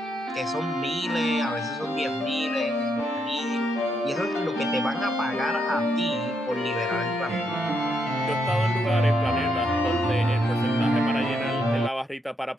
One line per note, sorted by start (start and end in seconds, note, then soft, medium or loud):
0.00 0.29 A3 medium
0.00 0.29 G4 medium
0.27 1.04 C4 medium
0.27 1.04 F4 medium
1.04 1.45 A#3 medium
1.04 1.81 D4 medium
1.04 1.25 A#5 medium
1.24 1.44 A5 medium
1.42 1.84 A3 medium
1.42 1.80 G5 medium
1.81 2.21 G3 medium
1.81 2.62 C4 medium
1.81 2.22 F5 medium
2.20 2.59 A3 medium
2.20 2.40 D5 medium
2.40 2.61 D#5 medium
2.60 3.01 A#3 medium
2.60 2.98 A#3 medium
2.60 2.98 D5 medium
2.99 3.38 C4 medium
2.99 3.39 D4 medium
2.99 3.40 A4 medium
3.38 3.78 A#3 medium
3.38 3.78 G4 medium
3.38 3.77 A#4 medium
3.77 4.16 A3 medium
3.77 4.17 F4 medium
3.77 4.15 D5 medium
4.16 4.57 G3 medium
4.16 4.57 D#4 medium
4.16 4.23 D#5 medium
4.35 4.43 F5 medium
4.55 4.93 A#3 medium
4.55 4.93 D4 medium
4.55 4.92 G5 medium
4.92 5.35 A3 medium
4.92 5.36 C4 medium
4.92 5.31 F5 medium
5.32 5.72 G3 medium
5.32 5.74 A#3 medium
5.32 5.73 D#5 medium
5.71 6.11 A#3 medium
5.71 6.52 D4 medium
5.71 6.10 D5 medium
6.10 6.50 A3 medium
6.10 6.49 C5 medium
6.51 6.92 G3 medium
6.51 7.29 F4 medium
6.51 7.28 A#4 medium
6.90 7.29 F3 medium
7.29 7.37 F3 medium
7.29 8.88 A3 medium
7.29 8.83 A4 medium
7.29 8.08 F5 medium
7.49 7.70 E3 medium
7.68 8.07 D3 medium
8.06 8.48 C3 medium
8.06 8.85 E5 medium
8.47 8.68 A2 medium
8.66 8.85 A#2 medium
8.85 9.24 A2 medium
8.85 9.64 C4 medium
8.85 10.39 F4 medium
8.85 9.24 D5 medium
9.25 9.63 E2 medium
9.25 9.66 F5 medium
9.64 10.05 F2 medium
9.64 9.83 D4 medium
9.64 10.05 A#5 medium
9.84 9.92 E4 medium
10.03 10.44 A2 medium
10.03 10.12 D4 medium
10.03 10.42 A5 medium
10.23 10.31 C4 medium
10.42 10.64 A#2 medium
10.42 11.24 A#3 medium
10.42 11.20 D4 medium
10.42 10.83 G5 medium
10.62 10.81 C3 medium
10.82 11.21 D3 medium
10.82 11.23 F5 medium
11.21 11.60 C3 medium
11.21 11.63 A3 medium
11.21 11.30 E4 medium
11.21 11.60 E5 medium
11.41 11.63 F4 medium
11.61 11.89 A#2 medium
11.61 11.89 A#3 medium
11.61 11.82 G4 medium
11.61 11.89 D5 medium
11.80 11.89 F4 medium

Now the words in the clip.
Que son miles, a veces son diez miles, diecinueve mil. Y eso es lo que te van a pagar a ti por liberar el planeta. Yo he estado en lugares, en planetas, donde el porcentaje para llenar la barrita para